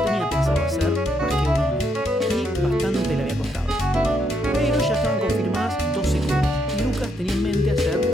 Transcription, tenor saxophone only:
0, 0, Header, 1, 2, 480
1, 0, Start_track
1, 0, Key_signature, 3, "major"
1, 0, Tempo, 248859
1, 122, Time_signature, 4, 2, 24, 8
1, 15681, End_track
2, 0, Start_track
2, 0, Title_t, "Tenor saxophone"
2, 0, Program_c, 0, 66
2, 117, Note_on_c, 0, 66, 70
2, 365, Note_off_c, 0, 66, 0
2, 376, Note_on_c, 0, 68, 77
2, 575, Note_off_c, 0, 68, 0
2, 608, Note_on_c, 0, 64, 72
2, 864, Note_off_c, 0, 64, 0
2, 872, Note_on_c, 0, 62, 66
2, 1064, Note_off_c, 0, 62, 0
2, 1076, Note_on_c, 0, 61, 66
2, 1337, Note_off_c, 0, 61, 0
2, 1381, Note_on_c, 0, 52, 52
2, 1538, Note_off_c, 0, 52, 0
2, 1549, Note_on_c, 0, 56, 59
2, 1813, Note_off_c, 0, 56, 0
2, 1853, Note_on_c, 0, 61, 73
2, 2035, Note_off_c, 0, 61, 0
2, 2052, Note_on_c, 0, 62, 59
2, 2289, Note_off_c, 0, 62, 0
2, 2300, Note_on_c, 0, 66, 75
2, 2497, Note_off_c, 0, 66, 0
2, 2529, Note_on_c, 0, 68, 79
2, 2784, Note_off_c, 0, 68, 0
2, 2809, Note_on_c, 0, 64, 74
2, 2993, Note_off_c, 0, 64, 0
2, 3038, Note_on_c, 0, 62, 72
2, 3279, Note_off_c, 0, 62, 0
2, 3305, Note_on_c, 0, 54, 48
2, 3481, Note_off_c, 0, 54, 0
2, 3504, Note_on_c, 0, 57, 54
2, 3748, Note_off_c, 0, 57, 0
2, 3759, Note_on_c, 0, 61, 83
2, 3948, Note_off_c, 0, 61, 0
2, 3977, Note_on_c, 0, 59, 61
2, 4224, Note_off_c, 0, 59, 0
2, 4235, Note_on_c, 0, 57, 64
2, 4416, Note_off_c, 0, 57, 0
2, 4428, Note_on_c, 0, 55, 63
2, 4693, Note_off_c, 0, 55, 0
2, 4705, Note_on_c, 0, 54, 64
2, 4900, Note_off_c, 0, 54, 0
2, 4918, Note_on_c, 0, 53, 62
2, 5178, Note_off_c, 0, 53, 0
2, 5209, Note_on_c, 0, 57, 65
2, 5393, Note_off_c, 0, 57, 0
2, 7093, Note_on_c, 0, 68, 72
2, 7294, Note_off_c, 0, 68, 0
2, 7339, Note_on_c, 0, 66, 69
2, 7590, Note_off_c, 0, 66, 0
2, 7604, Note_on_c, 0, 64, 75
2, 7790, Note_off_c, 0, 64, 0
2, 7818, Note_on_c, 0, 62, 69
2, 8058, Note_off_c, 0, 62, 0
2, 8070, Note_on_c, 0, 54, 46
2, 8263, Note_off_c, 0, 54, 0
2, 8285, Note_on_c, 0, 57, 66
2, 8543, Note_off_c, 0, 57, 0
2, 8562, Note_on_c, 0, 61, 77
2, 8737, Note_off_c, 0, 61, 0
2, 8749, Note_on_c, 0, 62, 69
2, 8890, Note_off_c, 0, 62, 0
2, 8902, Note_on_c, 0, 60, 58
2, 9045, Note_off_c, 0, 60, 0
2, 9056, Note_on_c, 0, 62, 64
2, 9218, Note_off_c, 0, 62, 0
2, 9226, Note_on_c, 0, 64, 66
2, 9492, Note_off_c, 0, 64, 0
2, 9509, Note_on_c, 0, 62, 68
2, 9703, Note_off_c, 0, 62, 0
2, 9759, Note_on_c, 0, 61, 66
2, 10001, Note_off_c, 0, 61, 0
2, 10031, Note_on_c, 0, 57, 73
2, 10205, Note_off_c, 0, 57, 0
2, 10715, Note_on_c, 0, 66, 72
2, 10948, Note_off_c, 0, 66, 0
2, 10960, Note_on_c, 0, 62, 62
2, 11595, Note_off_c, 0, 62, 0
2, 12144, Note_on_c, 0, 66, 87
2, 12381, Note_off_c, 0, 66, 0
2, 12393, Note_on_c, 0, 62, 66
2, 13031, Note_off_c, 0, 62, 0
2, 15681, End_track
0, 0, End_of_file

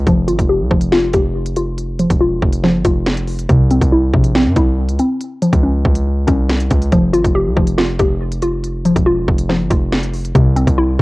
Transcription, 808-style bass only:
0, 0, Header, 1, 2, 480
1, 0, Start_track
1, 0, Tempo, 428571
1, 73, Time_signature, 4, 2, 24, 8
1, 12335, End_track
2, 0, Start_track
2, 0, Title_t, "808-style bass"
2, 0, Program_c, 0, 38
2, 73, Note_on_c, 0, 29, 110
2, 315, Note_on_c, 0, 32, 100
2, 332, Note_off_c, 0, 29, 0
2, 428, Note_off_c, 0, 32, 0
2, 434, Note_on_c, 0, 29, 102
2, 676, Note_on_c, 0, 36, 99
2, 693, Note_off_c, 0, 29, 0
2, 789, Note_off_c, 0, 36, 0
2, 794, Note_on_c, 0, 29, 102
2, 1255, Note_off_c, 0, 29, 0
2, 1272, Note_on_c, 0, 29, 104
2, 2309, Note_off_c, 0, 29, 0
2, 2353, Note_on_c, 0, 28, 101
2, 2699, Note_off_c, 0, 28, 0
2, 2713, Note_on_c, 0, 29, 108
2, 3073, Note_on_c, 0, 31, 99
2, 3090, Note_off_c, 0, 29, 0
2, 3187, Note_off_c, 0, 31, 0
2, 3192, Note_on_c, 0, 29, 105
2, 3884, Note_off_c, 0, 29, 0
2, 3913, Note_on_c, 0, 36, 110
2, 4258, Note_off_c, 0, 36, 0
2, 4273, Note_on_c, 0, 36, 102
2, 4619, Note_off_c, 0, 36, 0
2, 4633, Note_on_c, 0, 34, 105
2, 4991, Note_on_c, 0, 43, 99
2, 5008, Note_off_c, 0, 34, 0
2, 5106, Note_off_c, 0, 43, 0
2, 5111, Note_on_c, 0, 36, 106
2, 5472, Note_on_c, 0, 37, 101
2, 5489, Note_off_c, 0, 36, 0
2, 5587, Note_off_c, 0, 37, 0
2, 6192, Note_on_c, 0, 37, 103
2, 6538, Note_off_c, 0, 37, 0
2, 6552, Note_on_c, 0, 37, 104
2, 7014, Note_off_c, 0, 37, 0
2, 7032, Note_on_c, 0, 36, 106
2, 7493, Note_off_c, 0, 36, 0
2, 7513, Note_on_c, 0, 37, 102
2, 7743, Note_off_c, 0, 37, 0
2, 7753, Note_on_c, 0, 29, 108
2, 7992, Note_on_c, 0, 32, 100
2, 8009, Note_off_c, 0, 29, 0
2, 8106, Note_off_c, 0, 32, 0
2, 8113, Note_on_c, 0, 29, 104
2, 8353, Note_on_c, 0, 36, 102
2, 8370, Note_off_c, 0, 29, 0
2, 8467, Note_off_c, 0, 36, 0
2, 8474, Note_on_c, 0, 29, 104
2, 8934, Note_off_c, 0, 29, 0
2, 8953, Note_on_c, 0, 29, 106
2, 9990, Note_off_c, 0, 29, 0
2, 10033, Note_on_c, 0, 28, 104
2, 10379, Note_off_c, 0, 28, 0
2, 10393, Note_on_c, 0, 29, 107
2, 10753, Note_on_c, 0, 31, 102
2, 10770, Note_off_c, 0, 29, 0
2, 10867, Note_off_c, 0, 31, 0
2, 10872, Note_on_c, 0, 29, 102
2, 11564, Note_off_c, 0, 29, 0
2, 11592, Note_on_c, 0, 36, 114
2, 11938, Note_off_c, 0, 36, 0
2, 11953, Note_on_c, 0, 36, 102
2, 12299, Note_off_c, 0, 36, 0
2, 12335, End_track
0, 0, End_of_file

